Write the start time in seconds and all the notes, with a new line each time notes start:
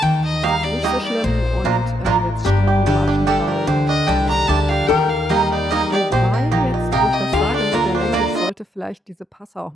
0.02 D#2 D#3 G5
0.24 D#5
0.42 G3 A#3 D#4 G4 D#5 F5 A#5
0.64 D#4 G4 D5
0.83 G3 A#3 D#4 G4 D#5 A#5
1.05 D5
1.24 A#1 A#2 C5
1.64 A#1 A#2 A#3 D4 F4 A#4 F5 A#5
2.05 A1 A2 A#3 D4 F4 A#4 F5 A#5
2.45 G1 G2 D4 G4
2.67 G4
2.86 D3 G3 A3 D4 G4 D5 A5
3.08 D4
3.27 D3 G3 A3 D4 G4 A4 D5 A5
3.48 G4 A#4
3.67 D2 D3 G4 C5
3.89 D4 D#5
4.07 C2 D3 G3 A3 D4 G4 D5 G5 A5
4.29 D4 A#5
4.47 D2 D3 G3 A3 D4 G4 D5 A5
4.69 G4 F5
4.87 D#2 D#3 G4 A#4 G5
5.09 F5
5.29 G3 A#3 D#4 G4 D#5 A#5
5.51 D#4 D5
5.70 G3 A#3 D#4 G4 A#4 D#5 A#5
5.92 D#4 G4 D5
6.11 A#1 A#2 G4 C5
6.27 A4
6.34 A#4
6.51 F3 A#3 G4 D#5 A#5
6.74 D#4
6.92 C3 A#3 G4 A#4 D#5 G5 A#5
7.13 G4 D#5
7.32 D2 D3 F4 A4 F5
7.54 D4 D5
7.72 D3 A#3 D4 F4 A#4 D5 A#5
7.95 D4 C5
8.12 D3 A#3 D4 F4 D5 A#5
8.34 D4 F4 D#5